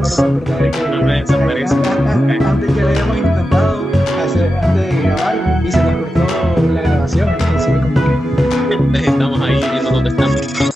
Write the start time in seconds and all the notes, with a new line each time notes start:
Already playing: C#3 B3 E4, impact
0.18 C#3 C#5, cajon bass
0.46 C#4 E4 G#4 C#5, cajon bass
0.60 C#2 C#5
0.74 E5, cajon slap, clap
0.87 C#4 E4 G#4 B4
1.01 C2
1.29 C#2 C#4 E4 G#4 B4 C#5, cajon bass
1.57 cajon slap
1.71 C#3 C#5, cajon bass
1.85 C#4 E4 G#4 B4, cajon slap, clap
1.99 C#2
2.12 C#3 C#4 E4 G#4 C#5, cajon slap
2.40 C#2 E5, cajon bass
2.68 C#2, cajon bass
2.82 C#5
2.96 B1, cajon slap, clap
3.09 C#4 E4 G#4 B4
3.23 F1 E5
3.51 F#1 F#3 C#4 E4 F#4 A4 C#5, cajon bass
3.79 C#4 E4 F#4 G#4, cajon slap
3.93 F#1 C#5, cajon bass
4.07 C#4 E4 F#4 A4, cajon slap, clap
4.34 F#1, cajon slap
4.62 F#2 E5, cajon bass
4.90 C#4 E4 F#4 A4, cajon bass
5.04 F#1 E5
5.18 F#5, cajon slap, clap
5.32 C#4 E4 F#4 A4
5.46 D#1
5.73 E1 E3 B3 E4 G#4 B4 E5, cajon bass
6.01 cajon slap
6.15 E2 E5, cajon bass
6.29 B3 E4 G#4 B4, cajon slap, clap
6.43 E1
6.57 E2 B3 E4 G#4 B4, cajon bass
6.85 E1 F#5, cajon bass
7.13 E1, cajon bass
7.27 E5
7.40 E1 E5, cajon slap, clap
7.54 B3 E4 G#4 B4
7.68 C2
7.96 C#2 C#3 C#4 E4 G#4 B4, cajon bass
8.23 C#4 E4 G#4 B4, cajon slap
8.38 C#2 B4, cajon bass
8.51 C#4 E4 G#4 B4, cajon slap, clap
8.79 C#2, cajon slap
9.07 C#3 C#5, cajon bass
9.35 C#4 E4 G#4 B4, cajon bass
9.49 C#2 C#5
9.62 E5, cajon slap, clap
9.76 C#4 E4 G#4 B4
9.90 C2
10.18 C#2 C#4 E4 G#4 C#5, cajon bass
10.46 cajon slap
10.60 C#3 C#5, cajon bass